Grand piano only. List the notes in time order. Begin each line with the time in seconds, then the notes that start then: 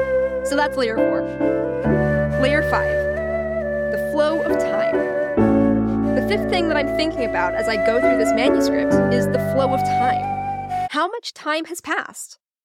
Already playing: C2 C3 D4 E4 C5
0.96 D4 E4 C5
1.40 D4 E4 C5
1.84 D2 D3 D4 E4 B4
1.90 F#4
4.49 D4 F#4 B4
4.92 D4 F#4 B4
5.37 A1 A2 C#4 F#4 A4
8.02 C#4 F#4 B4
8.45 C#4 F#4 A4
8.90 G1 G2 D4 G4 B4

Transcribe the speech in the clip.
So that's layer four. Layer five, the flow of time. The fifth thing that I'm thinking about as I go through this manuscript is the flow of time. How much time has passed?